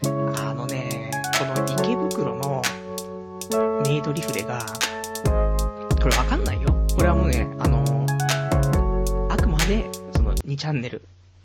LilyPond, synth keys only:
\new Staff \with { instrumentName = "Synth keys" } { \time 4/4 \key cis \minor \tempo 4 = 138 << { r2 r8 gis''16 fis''16 e''8 bis'8 | r1 | r2. a''4 | r1 |
r2 r8 gis''16 fis''16 e''8 bis'8 | r1 | } \\ { <cis gis e' cis''>2.~ <cis gis e' cis''>8 <cis gis e' cis''>8 | <fis fis' a' cis''>1 | <a a' cis'' e''>1 | <gis gis' bis' dis''>1 |
<cis gis e' cis''>2.~ <cis gis e' cis''>8 <cis gis e' cis''>8 | <fis fis' a' cis''>1 | } >> }